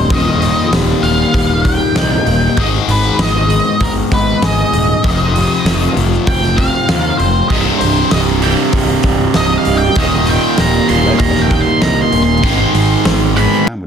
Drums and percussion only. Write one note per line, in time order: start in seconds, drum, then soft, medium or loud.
0.10 kick loud
0.10 open hi-hat medium
0.42 open hi-hat medium
0.73 snare loud
0.73 open hi-hat medium
1.04 open hi-hat soft
1.34 kick medium
1.34 open hi-hat medium
1.65 kick medium
1.65 open hi-hat medium
1.96 snare loud
1.96 open hi-hat medium
2.27 open hi-hat soft
2.57 kick loud
2.57 open hi-hat medium
2.89 open hi-hat medium
3.19 snare loud
3.19 open hi-hat medium
3.50 open hi-hat medium
3.81 kick medium
3.81 open hi-hat medium
4.12 kick medium
4.12 open hi-hat medium
4.42 snare loud
4.42 open hi-hat medium
4.73 open hi-hat medium
5.04 kick loud
5.04 open hi-hat medium
5.36 open hi-hat medium
5.66 snare loud
5.66 open hi-hat medium
5.97 open hi-hat soft
6.27 kick medium
6.27 open hi-hat medium
6.43 snare soft
6.58 kick medium
6.58 open hi-hat medium
6.89 snare loud
6.89 open hi-hat medium
7.20 open hi-hat soft
7.50 kick loud
7.50 open hi-hat medium
7.81 open hi-hat medium
8.11 snare loud
8.11 open hi-hat medium
8.42 open hi-hat medium
8.73 kick medium
8.73 open hi-hat medium
9.03 kick medium
9.03 open hi-hat medium
9.34 snare loud
9.34 open hi-hat medium
9.65 open hi-hat medium
9.96 kick loud
9.96 open hi-hat medium
10.27 open hi-hat medium
10.58 snare loud
10.58 open hi-hat medium
10.89 open hi-hat medium
11.20 kick medium
11.20 open hi-hat medium
11.36 snare soft
11.51 kick medium
11.51 open hi-hat medium
11.82 snare loud
11.82 open hi-hat medium
12.13 open hi-hat medium
12.44 kick loud
12.44 open hi-hat medium
12.75 open hi-hat medium
13.05 snare loud
13.05 open hi-hat medium
13.36 open hi-hat soft